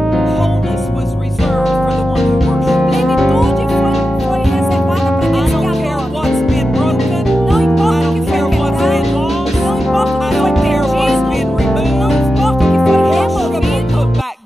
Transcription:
Already playing: A1 A2 D#4
0.12 F#3 C4 F4
0.36 G#1 G#2
0.62 C2 F#3 C4 F4
0.88 A#1
1.13 G#1
1.39 G1 G2 F3 A#3 C4, kick, cross-stick, snare
1.65 snare
1.90 snare
2.15 F3 A#3 C4, kick, cross-stick, snare
2.41 D2 D3 C4, kick, snare
2.66 D2 F3 A#3 C4, snare
2.92 C4, cross-stick, snare
3.17 G1 G3 C#4 F4, kick, snare
3.42 A1 A2 C#4, kick, snare
3.68 G3 C#4 F4, snare
3.93 cross-stick, snare
4.19 C4, kick, snare
4.44 F2 A2 G3 C#4 F4, kick, snare
4.70 F2, snare
4.95 C#4, cross-stick, snare
5.21 A1 F3 C4 E4, kick, snare
5.46 D2 D3 A3, kick, cross-stick, snare
5.72 snare
5.98 snare
6.23 D#3 G3 A3 C4, kick, cross-stick, snare
6.48 B1 B2, kick, snare
6.52 A3
6.73 F#2 D#3 C4, snare
6.78 G#3
6.99 cross-stick, snare
7.25 B1 A#3 D4 G4, kick, snare
7.29 A#3
7.50 E2 E3, kick, snare
7.76 snare
8.01 cross-stick, snare
8.27 G3 C#4 D4 F4, kick, snare
8.48 A1 D4, kick, snare
8.53 A2 C#4
8.77 E2 G3 C#4 F4, snare
9.03 A1, cross-stick, snare
9.28 C#2, snare
9.45 snare
9.54 D2 D3 G3 C4 F4, kick, cross-stick, snare
9.79 D2, snare
9.85 C4
10.05 snare
10.30 G3 C4 D4 F4, kick, cross-stick, snare
10.56 A1 A2, kick, snare
10.82 snare
10.86 C4
11.07 G3 C4 F4, cross-stick, snare
11.33 D2, kick, snare
11.37 A3
11.58 C2 C3 D#3 A#3 D4, kick, snare
11.63 A3
11.84 C2 G3, snare
12.09 D#3 A#3 D4, cross-stick, snare
12.35 kick, snare
12.39 C4
12.60 F2 F3 A3 D#4 G4, kick, snare
12.86 A3 D#4 G4, snare
13.12 cross-stick, snare
13.37 F2 A#3, kick, snare
13.62 A#1 A#2 F3 A3 D4, kick, cross-stick, snare
13.88 A#1, snare
14.13 D4, snare

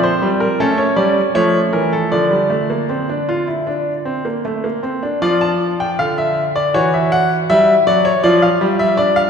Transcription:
Already playing: C4
0.03 C5
0.22 G3
0.40 A#4
0.60 A3 C#4 A4
0.78 C#5
0.96 G3 D5
1.35 F3 A3 C#5
1.73 E3 A#4
1.93 A4
2.12 D3 F3 D5
2.31 G3
2.50 A3
2.70 A#3
2.89 C4
3.10 D4
3.29 F4
3.47 E4
3.67 D4
4.05 C4
4.25 A#3
4.45 A3
4.64 A#3
4.83 C4
5.03 D4
5.22 F3 F4 D5
5.41 A5
5.80 G5
5.99 D3 F5
6.18 E5
6.56 D5
6.74 E3 F#4 C#5
6.94 E5
7.12 F#5
7.50 G3 E4 E5
7.87 F#3 D5
8.05 C#5
8.24 F3 F4 D5
8.42 F5
8.61 G3
8.79 E5
8.97 D4 D5
9.16 F5

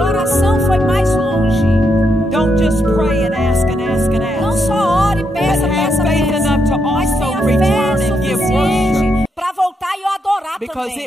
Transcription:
Already playing: G#1 G#2 B3 G#4
0.07 C#5
0.32 E1 E2 C#4 F#4
0.57 F#1 F#2
0.82 G#1 G#2 B3
1.33 A1 A2 A3 E4
1.59 F#1 F#2
1.84 G#1 G#2
2.34 A1 A2 G#3 B4
2.85 F#3 A4
3.11 C#5
3.36 E1 E2 B3 F#4 E5
3.86 F#1 F#2 A3 C#5
4.37 G#1 G#2 G#3 E4
4.62 F#3
4.87 A1 A2 E3
5.38 B1 B2 D3 D4 D5
5.64 F#3
5.89 G#1 G#2 G#3
6.39 F#1 F#2 A3
6.90 E1 E2 B3
7.39 C#2 C#3 A3 F#4 C#5
7.90 B1 B2 G#3
8.16 F#3
8.41 A1 A2 A3 F#5
8.66 G#1 G#2
8.91 F#1 F#2

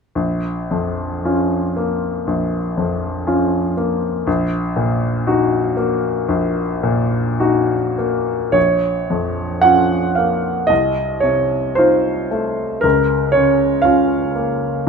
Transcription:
0.15 A#1
0.71 F2
1.25 C#4 F4
1.76 A#3
2.27 A#1
2.77 F2
3.27 C#4 F4
3.77 A#3
4.27 A#1
4.76 A#2
5.27 D#4 F#4
5.77 A#3
6.29 A#1
6.83 A#2
7.40 D#4 F#4
7.98 A#3
8.52 A#1 C#5
9.10 F2
9.62 C#4 F4 F#5
10.15 A#3 F5
10.67 C2 D#5
11.20 C3 C#5
11.75 D#4 F4 C5
12.31 A3
12.81 C#2 A#4
13.32 C#3 C#5
13.82 C#4 F4 F5
14.35 A#3

